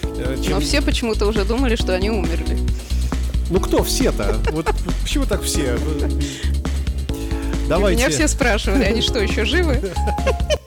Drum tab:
HH |xxxx-xxxxxxx-xxx|xxxx-xxxxxxx-xxx|xxxx-xxxxxxx-xxx|xxxx-xxxxxxx-xxx|
SD |----o-------o---|----o-------o---|----o-------o---|----o-------o---|
BD |o-o-----o-------|o-o-----o-----o-|o-o-----o-------|o-o-----------o-|

HH |xxxx-xxxxxxx-xxx|xxxx-xxxxxxx-xxx|
SD |----o-------o---|----o-------o---|
BD |o-o-----o-------|o-o-----o-----o-|